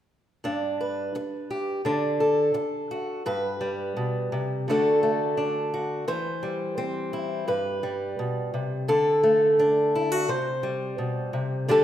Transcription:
0.44 G2 D4
0.81 B4
1.15 muted steel-string acoustic guitar stroke
1.50 G4
1.85 D3 D4
2.20 A4
2.54 muted steel-string acoustic guitar stroke
2.91 F#4
3.26 G2 B4
3.61 G3
3.96 B2
4.32 C3
4.68 D3 A3 D4 F#4 A4
5.03 A3
5.37 D4
5.74 F#4
6.08 E3 C5
6.43 G3
6.78 C4
7.13 E4
7.48 G2 B4
7.83 G3
8.19 B2
8.54 C3
8.88 D3 A4
9.23 A3
9.59 D4
9.95 E4
10.12 F#4
10.28 C3 C5
10.63 G3
10.98 B2
11.33 C3
11.68 D3 G3 D4 G4 A4

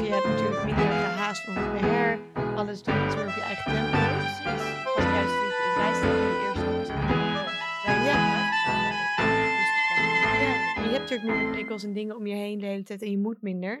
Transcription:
0.12 C5
0.24 A1 A2 D3 F3 A3 D4 F4
0.52 D5
0.57 C#2
0.63 D2
0.70 D#2
0.76 E2 E3 G#3 B3 E4 G#4 E5
0.90 F5
1.17 E5
1.55 B1 B2 E3 G#3 B3 E4 G#4
1.82 E2 E3 G#3 B3 E4 G#4
2.35 B1 B2 E3 G#3 B3 E4 G#4
2.87 G1 G2 D3 G3 B3 D4 G4 G5
3.16 D5
3.28 E5
3.66 D2 D3 G3 B3 D4 G4 G5
3.92 G1 G2 D3 G3 B3 D4 G4 A5
4.19 G5
4.45 D2 D3 G3 B3 D4 G4 F5
4.60 E5
4.86 C5
4.97 F2 F3 A3 D4 F4 A4 B4 B5
5.50 A5
5.76 F2 F3 A3 D4 F4 A4
6.01 F2 F3 A3 D4 F4 A4 G5
6.54 F2 F3 A3 D4 F4 A4
6.88 C#2
6.94 D2
7.00 D#2
7.07 E2 E3 G#3 B3 E4 G#4 G#5
7.35 D5
7.47 E5
7.61 B5
7.87 B1 B2 E3 G#3 B3 E4 G#4 G#5
8.12 E2 E3 G#3 B3 E4 G#4
8.52 A5
8.65 B1 B2 E3 G#3 B3 E4 G#4
8.91 G#5
9.17 A1 A2 E3 A3 C4 E4 A4 A5 C6
9.97 E1 E2 E3 A3 C4 E4 A4
10.22 A1 A2 E3 A3 C4 E4 A4
10.76 E2 E3 G#3 B3 D4 E4 G#4 G#5
11.28 A1 A3 C4 E4 A4 C6

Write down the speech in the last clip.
Je hebt natuurlijk minder gehaast van hot naar her. Alles doe je iets meer op je eigen tempo. Precies. Pak Dus, juist die reistijd die je eerst had, misschien om even bij jezelf na te gaan en even rust te pakken, te mediteren. Ja, weet ik en je hebt natuurlijk minder prikkels en dingen om je heen de hele tijd en je moet minder.